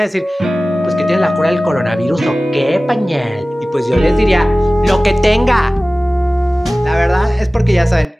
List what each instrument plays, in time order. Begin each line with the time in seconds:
0.15 flugelhorn C#5
0.40 hollow-body jazz guitar G2 F3 A#3
0.44 hollow-body jazz guitar C#4, flugelhorn D#5
1.89 flugelhorn C#5
2.16 hollow-body jazz guitar C#3 B3, flugelhorn A#4
2.21 hollow-body jazz guitar D#4 F4, flugelhorn B4
3.10 flugelhorn A#4
3.93 upright bass F1, hollow-body jazz guitar F3, brush sweep
3.98 hollow-body jazz guitar G#3 D#4, flugelhorn G#4
4.86 snare, hi-hat pedal
5.51 flugelhorn G4
5.76 upright bass C2, brush sweep
5.82 flugelhorn F4
6.65 upright bass B1, flugelhorn G#4, snare, hi-hat pedal
7.54 upright bass A#1, brush sweep
7.60 flugelhorn A#4